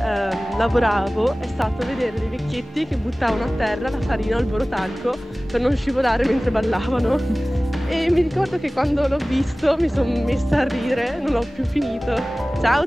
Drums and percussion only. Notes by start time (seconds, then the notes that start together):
0.16 closed hi-hat
0.32 finger snap, snare, closed hi-hat
0.52 closed hi-hat
0.69 kick, closed hi-hat
0.91 closed hi-hat
1.07 closed hi-hat
1.27 closed hi-hat
1.43 closed hi-hat
1.63 kick, closed hi-hat
1.81 finger snap, snare, closed hi-hat
2.00 closed hi-hat
2.17 kick, closed hi-hat
2.39 closed hi-hat
2.54 closed hi-hat
2.76 closed hi-hat
2.91 kick, closed hi-hat
3.12 closed hi-hat
3.28 finger snap, snare, closed hi-hat
3.48 kick, closed hi-hat
3.67 closed hi-hat
3.88 closed hi-hat
4.02 kick, closed hi-hat
4.23 closed hi-hat
4.39 kick, closed hi-hat
4.60 closed hi-hat
4.77 finger snap, snare, closed hi-hat
4.96 closed hi-hat
5.13 closed hi-hat
5.35 closed hi-hat
5.50 closed hi-hat
5.71 kick, snare, closed hi-hat
5.89 closed hi-hat
6.09 closed hi-hat
6.24 finger snap, snare, closed hi-hat
6.44 kick, closed hi-hat
6.63 snare, closed hi-hat
6.84 closed hi-hat
6.98 kick, closed hi-hat
7.19 closed hi-hat
7.35 closed hi-hat
7.55 kick, closed hi-hat
7.73 finger snap, snare, closed hi-hat
7.92 closed hi-hat
8.09 kick, closed hi-hat
8.31 closed hi-hat
8.45 closed hi-hat
8.68 closed hi-hat
8.83 kick, closed hi-hat
9.04 closed hi-hat
9.20 finger snap, snare, closed hi-hat
9.40 kick, closed hi-hat
9.59 closed hi-hat
9.80 closed hi-hat
9.95 kick, closed hi-hat
10.16 closed hi-hat
10.32 kick, closed hi-hat
10.53 closed hi-hat
10.70 finger snap, snare, closed hi-hat
10.90 closed hi-hat
11.06 closed hi-hat
11.28 closed hi-hat
11.42 closed hi-hat
11.63 kick, closed hi-hat
11.82 closed hi-hat
12.01 closed hi-hat
12.17 finger snap, snare, closed hi-hat
12.37 closed hi-hat
12.54 kick, closed hi-hat
12.77 closed hi-hat